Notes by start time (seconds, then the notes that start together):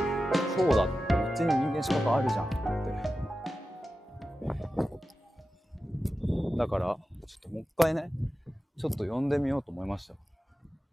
Already playing: F#1 F#3 C#4 F4 G#4 A#4
0.31 C5, snare, shaker
0.58 shaker
0.70 F1 C#5, kick, closed hi-hat, shaker
1.10 A#1 A#3 F4 G#4 C5 C#5 F5, kick
1.48 G5, closed hi-hat
1.87 A1 A3 E4 G4 B4 C#5, snare
2.27 A5, closed hi-hat
2.52 A1, kick
2.63 G#1 G#3 D#4 F#4 F#5
2.69 A#4 C5
3.04 G#1 D#5, kick, closed hi-hat
3.30 G#5
3.44 F#5, snare
3.83 F5, closed hi-hat
4.08 C2
4.19 C#2 C#3 C#4 D#4 F5, kick
4.25 F4 B4
4.33 C5
4.61 D#5, closed hi-hat
5.03 snare
5.39 D#5, kick, closed hi-hat
5.64 G#1
5.75 F#1 F#3 C#4 F4 F5, kick
5.80 G#4 A#4
6.17 F#1, closed hi-hat
6.58 snare
6.94 F1, kick, closed hi-hat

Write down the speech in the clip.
そうだと思って、うちに人間資格あるじゃんと思って。だから、ちょっともう一回ね、ちょっと呼んでみようと思いました。